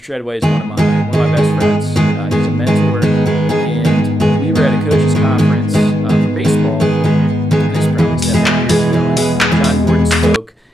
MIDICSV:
0, 0, Header, 1, 4, 480
1, 0, Start_track
1, 0, Key_signature, 5, "minor"
1, 0, Tempo, 472441
1, 435, Time_signature, 4, 2, 24, 8
1, 10526, End_track
2, 0, Start_track
2, 0, Title_t, "Steel-string acoustic guitar"
2, 0, Program_c, 0, 25
2, 428, Note_on_c, 0, 51, 69
2, 433, Note_on_c, 0, 56, 62
2, 437, Note_on_c, 0, 59, 64
2, 441, Note_on_c, 0, 68, 77
2, 568, Note_off_c, 0, 51, 0
2, 570, Note_off_c, 0, 56, 0
2, 572, Note_off_c, 0, 59, 0
2, 574, Note_off_c, 0, 68, 0
2, 786, Note_on_c, 0, 51, 94
2, 796, Note_on_c, 0, 56, 67
2, 796, Note_on_c, 0, 59, 74
2, 804, Note_on_c, 0, 68, 90
2, 1010, Note_off_c, 0, 51, 0
2, 1012, Note_off_c, 0, 56, 0
2, 1014, Note_off_c, 0, 59, 0
2, 1016, Note_off_c, 0, 68, 0
2, 1147, Note_on_c, 0, 51, 84
2, 1154, Note_on_c, 0, 56, 59
2, 1155, Note_on_c, 0, 59, 70
2, 1164, Note_on_c, 0, 68, 87
2, 1363, Note_off_c, 0, 51, 0
2, 1365, Note_off_c, 0, 56, 0
2, 1367, Note_off_c, 0, 59, 0
2, 1369, Note_off_c, 0, 68, 0
2, 1390, Note_on_c, 0, 51, 71
2, 1396, Note_on_c, 0, 59, 65
2, 1397, Note_on_c, 0, 56, 59
2, 1404, Note_on_c, 0, 68, 77
2, 1604, Note_off_c, 0, 51, 0
2, 1605, Note_off_c, 0, 56, 0
2, 1608, Note_off_c, 0, 59, 0
2, 1609, Note_off_c, 0, 68, 0
2, 1629, Note_on_c, 0, 51, 76
2, 1632, Note_on_c, 0, 56, 71
2, 1640, Note_on_c, 0, 59, 62
2, 1642, Note_on_c, 0, 68, 88
2, 1768, Note_off_c, 0, 51, 0
2, 1771, Note_off_c, 0, 56, 0
2, 1773, Note_off_c, 0, 59, 0
2, 1775, Note_off_c, 0, 68, 0
2, 1988, Note_on_c, 0, 51, 81
2, 1992, Note_on_c, 0, 56, 79
2, 2001, Note_on_c, 0, 59, 68
2, 2001, Note_on_c, 0, 68, 92
2, 2128, Note_off_c, 0, 51, 0
2, 2131, Note_off_c, 0, 56, 0
2, 2132, Note_off_c, 0, 59, 0
2, 2134, Note_off_c, 0, 68, 0
2, 2348, Note_on_c, 0, 51, 74
2, 2350, Note_on_c, 0, 56, 67
2, 2359, Note_on_c, 0, 59, 60
2, 2359, Note_on_c, 0, 68, 78
2, 2488, Note_off_c, 0, 51, 0
2, 2490, Note_off_c, 0, 56, 0
2, 2492, Note_off_c, 0, 59, 0
2, 2494, Note_off_c, 0, 68, 0
2, 2709, Note_on_c, 0, 51, 87
2, 2713, Note_on_c, 0, 56, 76
2, 2717, Note_on_c, 0, 59, 81
2, 2724, Note_on_c, 0, 68, 80
2, 2930, Note_off_c, 0, 51, 0
2, 2932, Note_off_c, 0, 56, 0
2, 2935, Note_off_c, 0, 59, 0
2, 2936, Note_off_c, 0, 68, 0
2, 3067, Note_on_c, 0, 51, 84
2, 3075, Note_on_c, 0, 56, 66
2, 3076, Note_on_c, 0, 59, 74
2, 3081, Note_on_c, 0, 68, 91
2, 3283, Note_off_c, 0, 51, 0
2, 3285, Note_off_c, 0, 56, 0
2, 3287, Note_off_c, 0, 59, 0
2, 3289, Note_off_c, 0, 68, 0
2, 3308, Note_on_c, 0, 51, 66
2, 3316, Note_on_c, 0, 56, 60
2, 3318, Note_on_c, 0, 59, 67
2, 3322, Note_on_c, 0, 68, 79
2, 3524, Note_off_c, 0, 51, 0
2, 3526, Note_off_c, 0, 56, 0
2, 3528, Note_off_c, 0, 59, 0
2, 3530, Note_off_c, 0, 68, 0
2, 3547, Note_on_c, 0, 51, 77
2, 3554, Note_on_c, 0, 56, 61
2, 3555, Note_on_c, 0, 59, 75
2, 3559, Note_on_c, 0, 68, 84
2, 3688, Note_off_c, 0, 51, 0
2, 3690, Note_off_c, 0, 56, 0
2, 3692, Note_off_c, 0, 59, 0
2, 3694, Note_off_c, 0, 68, 0
2, 3908, Note_on_c, 0, 51, 87
2, 3915, Note_on_c, 0, 59, 86
2, 3917, Note_on_c, 0, 56, 64
2, 3925, Note_on_c, 0, 68, 79
2, 4049, Note_off_c, 0, 51, 0
2, 4050, Note_off_c, 0, 56, 0
2, 4053, Note_off_c, 0, 59, 0
2, 4054, Note_off_c, 0, 68, 0
2, 4267, Note_on_c, 0, 51, 69
2, 4270, Note_on_c, 0, 56, 67
2, 4279, Note_on_c, 0, 59, 56
2, 4279, Note_on_c, 0, 68, 82
2, 4407, Note_off_c, 0, 51, 0
2, 4410, Note_off_c, 0, 56, 0
2, 4411, Note_off_c, 0, 59, 0
2, 4414, Note_off_c, 0, 68, 0
2, 4627, Note_on_c, 0, 51, 87
2, 4630, Note_on_c, 0, 56, 77
2, 4638, Note_on_c, 0, 59, 64
2, 4639, Note_on_c, 0, 68, 97
2, 4849, Note_off_c, 0, 51, 0
2, 4851, Note_off_c, 0, 56, 0
2, 4853, Note_off_c, 0, 59, 0
2, 4855, Note_off_c, 0, 68, 0
2, 4988, Note_on_c, 0, 51, 80
2, 4990, Note_on_c, 0, 56, 79
2, 5000, Note_on_c, 0, 59, 64
2, 5000, Note_on_c, 0, 68, 90
2, 5203, Note_off_c, 0, 51, 0
2, 5205, Note_off_c, 0, 56, 0
2, 5207, Note_off_c, 0, 59, 0
2, 5209, Note_off_c, 0, 68, 0
2, 5231, Note_on_c, 0, 51, 74
2, 5235, Note_on_c, 0, 56, 64
2, 5243, Note_on_c, 0, 68, 81
2, 5244, Note_on_c, 0, 59, 57
2, 5444, Note_off_c, 0, 51, 0
2, 5447, Note_off_c, 0, 56, 0
2, 5449, Note_off_c, 0, 59, 0
2, 5451, Note_off_c, 0, 68, 0
2, 5469, Note_on_c, 0, 51, 79
2, 5473, Note_on_c, 0, 56, 72
2, 5477, Note_on_c, 0, 59, 72
2, 5482, Note_on_c, 0, 68, 89
2, 5608, Note_off_c, 0, 51, 0
2, 5610, Note_off_c, 0, 56, 0
2, 5613, Note_off_c, 0, 59, 0
2, 5615, Note_off_c, 0, 68, 0
2, 5829, Note_on_c, 0, 51, 81
2, 5836, Note_on_c, 0, 59, 84
2, 5839, Note_on_c, 0, 56, 75
2, 5846, Note_on_c, 0, 68, 85
2, 5969, Note_off_c, 0, 51, 0
2, 5971, Note_off_c, 0, 56, 0
2, 5973, Note_off_c, 0, 59, 0
2, 5975, Note_off_c, 0, 68, 0
2, 6189, Note_on_c, 0, 51, 71
2, 6193, Note_on_c, 0, 56, 65
2, 6201, Note_on_c, 0, 59, 57
2, 6202, Note_on_c, 0, 68, 80
2, 6328, Note_off_c, 0, 51, 0
2, 6331, Note_off_c, 0, 56, 0
2, 6332, Note_off_c, 0, 59, 0
2, 6335, Note_off_c, 0, 68, 0
2, 6549, Note_on_c, 0, 51, 86
2, 6554, Note_on_c, 0, 56, 76
2, 6558, Note_on_c, 0, 59, 74
2, 6566, Note_on_c, 0, 68, 84
2, 6770, Note_off_c, 0, 51, 0
2, 6772, Note_off_c, 0, 56, 0
2, 6775, Note_off_c, 0, 59, 0
2, 6777, Note_off_c, 0, 68, 0
2, 6908, Note_on_c, 0, 51, 76
2, 6918, Note_on_c, 0, 56, 63
2, 6919, Note_on_c, 0, 59, 77
2, 6923, Note_on_c, 0, 68, 92
2, 7124, Note_off_c, 0, 51, 0
2, 7126, Note_off_c, 0, 56, 0
2, 7128, Note_off_c, 0, 59, 0
2, 7130, Note_off_c, 0, 68, 0
2, 7149, Note_on_c, 0, 51, 68
2, 7156, Note_on_c, 0, 56, 55
2, 7156, Note_on_c, 0, 59, 64
2, 7165, Note_on_c, 0, 68, 70
2, 7364, Note_off_c, 0, 51, 0
2, 7366, Note_off_c, 0, 56, 0
2, 7368, Note_off_c, 0, 59, 0
2, 7369, Note_off_c, 0, 68, 0
2, 7629, Note_on_c, 0, 51, 86
2, 7637, Note_on_c, 0, 59, 72
2, 7638, Note_on_c, 0, 56, 74
2, 7645, Note_on_c, 0, 68, 90
2, 7769, Note_off_c, 0, 51, 0
2, 7771, Note_off_c, 0, 56, 0
2, 7773, Note_off_c, 0, 59, 0
2, 7775, Note_off_c, 0, 68, 0
2, 7868, Note_on_c, 0, 51, 85
2, 7876, Note_on_c, 0, 59, 78
2, 7878, Note_on_c, 0, 56, 62
2, 7884, Note_on_c, 0, 68, 82
2, 8009, Note_off_c, 0, 51, 0
2, 8011, Note_off_c, 0, 56, 0
2, 8013, Note_off_c, 0, 59, 0
2, 8014, Note_off_c, 0, 68, 0
2, 8111, Note_on_c, 0, 52, 74
2, 8113, Note_on_c, 0, 56, 66
2, 8123, Note_on_c, 0, 59, 56
2, 8123, Note_on_c, 0, 68, 79
2, 8249, Note_off_c, 0, 52, 0
2, 8252, Note_off_c, 0, 56, 0
2, 8253, Note_off_c, 0, 59, 0
2, 8256, Note_off_c, 0, 68, 0
2, 8470, Note_on_c, 0, 52, 88
2, 8472, Note_on_c, 0, 56, 77
2, 8480, Note_on_c, 0, 59, 67
2, 8481, Note_on_c, 0, 68, 95
2, 8690, Note_off_c, 0, 52, 0
2, 8693, Note_off_c, 0, 56, 0
2, 8694, Note_off_c, 0, 59, 0
2, 8696, Note_off_c, 0, 68, 0
2, 8829, Note_on_c, 0, 52, 85
2, 8832, Note_on_c, 0, 56, 74
2, 8841, Note_on_c, 0, 59, 63
2, 8842, Note_on_c, 0, 68, 86
2, 9043, Note_off_c, 0, 52, 0
2, 9046, Note_off_c, 0, 56, 0
2, 9047, Note_off_c, 0, 59, 0
2, 9050, Note_off_c, 0, 68, 0
2, 9071, Note_on_c, 0, 52, 73
2, 9075, Note_on_c, 0, 56, 64
2, 9083, Note_on_c, 0, 59, 56
2, 9083, Note_on_c, 0, 68, 79
2, 9284, Note_off_c, 0, 52, 0
2, 9287, Note_off_c, 0, 56, 0
2, 9289, Note_off_c, 0, 59, 0
2, 9290, Note_off_c, 0, 68, 0
2, 9310, Note_on_c, 0, 52, 78
2, 9317, Note_on_c, 0, 59, 75
2, 9319, Note_on_c, 0, 56, 67
2, 9325, Note_on_c, 0, 68, 70
2, 9449, Note_off_c, 0, 52, 0
2, 9451, Note_off_c, 0, 56, 0
2, 9453, Note_off_c, 0, 59, 0
2, 9455, Note_off_c, 0, 68, 0
2, 9668, Note_on_c, 0, 52, 80
2, 9676, Note_on_c, 0, 56, 66
2, 9677, Note_on_c, 0, 59, 76
2, 9681, Note_on_c, 0, 68, 88
2, 9809, Note_off_c, 0, 52, 0
2, 9810, Note_off_c, 0, 56, 0
2, 9813, Note_off_c, 0, 59, 0
2, 9815, Note_off_c, 0, 68, 0
2, 10029, Note_on_c, 0, 52, 70
2, 10037, Note_on_c, 0, 56, 54
2, 10038, Note_on_c, 0, 59, 65
2, 10045, Note_on_c, 0, 68, 63
2, 10169, Note_off_c, 0, 52, 0
2, 10171, Note_off_c, 0, 56, 0
2, 10173, Note_off_c, 0, 59, 0
2, 10175, Note_off_c, 0, 68, 0
2, 10389, Note_on_c, 0, 52, 84
2, 10394, Note_on_c, 0, 56, 81
2, 10397, Note_on_c, 0, 59, 76
2, 10406, Note_on_c, 0, 68, 86
2, 10526, Note_off_c, 0, 52, 0
2, 10526, Note_off_c, 0, 56, 0
2, 10526, Note_off_c, 0, 59, 0
2, 10526, Note_off_c, 0, 68, 0
2, 10526, End_track
3, 0, Start_track
3, 0, Title_t, "Analog synth pad"
3, 0, Program_c, 1, 89
3, 433, Note_on_c, 1, 44, 75
3, 433, Note_on_c, 1, 59, 83
3, 434, Note_on_c, 1, 51, 65
3, 8074, Note_off_c, 1, 44, 0
3, 8074, Note_off_c, 1, 51, 0
3, 8074, Note_off_c, 1, 59, 0
3, 8115, Note_on_c, 1, 47, 69
3, 8115, Note_on_c, 1, 56, 81
3, 8116, Note_on_c, 1, 40, 78
3, 10526, Note_off_c, 1, 40, 0
3, 10526, Note_off_c, 1, 47, 0
3, 10526, Note_off_c, 1, 56, 0
3, 10526, End_track
4, 0, Start_track
4, 0, Title_t, "Drums"
4, 8355, Note_on_c, 9, 46, 98
4, 8456, Note_off_c, 9, 46, 0
4, 8595, Note_on_c, 9, 39, 103
4, 8697, Note_off_c, 9, 39, 0
4, 8834, Note_on_c, 9, 46, 93
4, 8936, Note_off_c, 9, 46, 0
4, 9315, Note_on_c, 9, 46, 96
4, 9417, Note_off_c, 9, 46, 0
4, 9556, Note_on_c, 9, 39, 104
4, 9658, Note_off_c, 9, 39, 0
4, 9795, Note_on_c, 9, 46, 89
4, 9897, Note_off_c, 9, 46, 0
4, 10276, Note_on_c, 9, 46, 95
4, 10277, Note_on_c, 9, 39, 54
4, 10377, Note_off_c, 9, 46, 0
4, 10378, Note_off_c, 9, 39, 0
4, 10526, End_track
0, 0, End_of_file